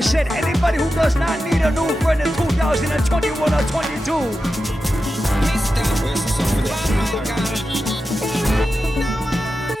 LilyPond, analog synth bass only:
\new Staff \with { instrumentName = "Analog synth bass" } { \clef bass \time 4/4 \key a \major \tempo 4 = 123 fis,,16 r8 fis,,16 r8 fis,,8 r16 cis,16 r8 fis,,8 r8 | fis,,16 r8 fis,,16 r8 fis,,8 r16 cis,16 r8 cis,8 r8 | a,,1~ | a,,1 |
b,,1 | }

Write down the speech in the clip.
said, anybody who does not need a new friend in 2021 or 22. Where's the song for that? We no want